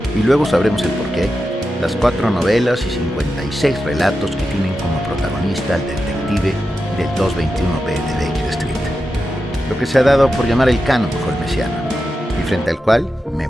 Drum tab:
RD |xxxxxxxx|xxxxxxxx|xxxxxxxx|xxxxxxxx|
SD |--o---o-|--o---o-|--o---o-|--o---o-|
BD |o--o-o-o|o--o-o-o|o--o-o-o|o--o-o-o|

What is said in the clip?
y luego sabremos el porqué, las cuatro novelas y 56 relatos que tienen como protagonista al detective del 221B de Baker Street. Lo que se ha dado por llamar el canon holmesiano, y frente al cual me